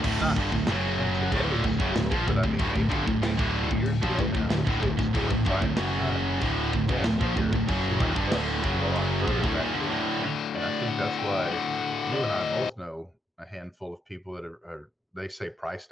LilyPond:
<<
  \new Staff \with { instrumentName = "Lead electric guitar" } { \time 4/4 \key d \major \tempo 4 = 94 r1 | r1 | r1 | r1 |
r8 d''8 fis''8 g''8 fis''4 ees''4 | }
  \new Staff \with { instrumentName = "Distorted electric guitar" } { \clef bass \time 4/4 \key d \major <d, a,>16 <d, a,>16 <g, d>16 <d, a,>16 <fis, cis fis>4 <d, a, d>8 <d, a,>16 <fis, cis>16 <d, a,>16 <bes, f>16 <d, a,>16 <d, a,>16 | <d, a,>16 <d, a,>16 <g, d>16 <d, a,>16 <d, a,>16 <d, a, d>8 <d, a,>8 <bes, f>16 <d, a,>16 <d, a,>16 <d, a,>16 <d, a,>16 <d, a,>16 <d, a,>16 | <d, a,>16 <d, a,>16 <g, d>16 <d, a,>16 <fis, cis fis>4 <d, a, d>8 <d, a,>16 <fis, cis>16 <d, a,>16 <bes, f>16 <d, a,>16 <d, a,>16 | <fis, cis fis>8 <ees, bes,>16 <g, d>16 <d, a, d>8 <fis, cis fis>4 <bes, f>16 <d, a,>16 <ees, bes,>16 <g, d>16 <d, a, d>8 |
<d, a, d>2 <d, a, d>2 | }
  \new Staff \with { instrumentName = "Distorted electric guitar" } { \clef bass \time 4/4 \key d \major <d, a,>16 <d, a,>16 <g, d>16 <d, a,>16 <fis, cis fis>4 <d, a, d>8 <d, a,>16 <fis, cis>16 <d, a,>16 <bes, f>16 <d, a,>16 <d, a,>16 | <d, a,>16 <d, a,>16 <g, d>16 <d, a,>16 <d, a,>16 <d, a, d>8 <d, a,>8 <bes, f>16 <d, a,>16 <d, a,>16 <d, a,>16 <d, a,>16 <d, a,>16 <d, a,>16 | <d, a,>16 <d, a,>16 <g, d>16 <d, a,>16 <fis, cis fis>4 <d, a, d>8 <d, a,>16 <fis, cis>16 <d, a,>16 <bes, f>16 <d, a,>16 <d, a,>16 | <fis, cis fis>8 <ees, bes,>16 <g, d>16 <d, a, d>8 <fis, cis fis>4 <bes, f>16 <d, a,>16 <ees, bes,>16 <g, d>16 <d, a, d>8 |
r1 | }
  \new Staff \with { instrumentName = "Distorted electric guitar" } { \clef bass \time 4/4 \key d \major <d, a,>16 <d, a,>16 <g, d>16 <d, a,>16 <fis, cis fis>4 <d, a, d>8 <d, a,>16 <fis, cis>16 <d, a,>16 <bes, f>16 <d, a,>16 <d, a,>16 | <d, a,>16 <d, a,>16 <g, d>16 <d, a,>16 <d, a,>16 <d, a, d>8 <d, a,>8 <bes, f>16 <d, a,>16 <d, a,>16 <d, a,>16 <d, a,>16 <d, a,>16 <d, a,>16 | <d, a,>16 <d, a,>16 <g, d>16 <d, a,>16 <fis, cis fis>4 <d, a, d>8 <d, a,>16 <fis, cis>16 <d, a,>16 <bes, f>16 <d, a,>16 <d, a,>16 | <fis, cis fis>8 <ees, bes,>16 <g, d>16 <d, a, d>8 <fis, cis fis>4 <bes, f>16 <d, a,>16 <ees, bes,>16 <g, d>16 <d, a, d>8 |
r1 | }
  \new Staff \with { instrumentName = "Picked electric bass" } { \clef bass \time 4/4 \key d \major d,,16 d,,16 g,,16 d,,16 fis,,4 d,,8 d,,16 fis,,16 d,,16 bes,,16 d,,16 d,,16 | d,,16 d,,16 g,,16 d,,16 d,,16 d,,8 d,,8 bes,,16 d,,16 d,,16 d,,16 d,,16 d,,16 d,,16 | d,,16 d,,16 g,,16 d,,16 fis,,4 d,,8 d,,16 fis,,16 d,,16 bes,,16 d,,16 d,,16 | fis,,8 ees,,16 g,,16 d,,8 fis,,4 bes,,16 d,,16 r4 |
r1 | }
  \new DrumStaff \with { instrumentName = "Drums" } \drummode { \time 4/4 <cymc bd>16 bd16 bd16 bd16 <cymc sn>4 <cymc bd>8 bd16 bd16 <cymc sn>16 bd16 bd16 bd16 | <cymc bd>16 bd16 bd16 bd16 <cymc sn>16 bd8 bd16 cymc16 bd16 bd16 bd16 <cymc sn>16 bd16 bd16 bd16 | <cymc bd>16 bd16 bd16 bd16 <cymc sn>4 <cymc bd>8 bd16 bd16 <cymc sn>16 bd16 bd16 bd16 | <cymc bd>8 bd16 bd16 <cymc sn>8 bd8 cymc8 bd16 bd16 r4 |
r4 r4 r4 r4 | }
>>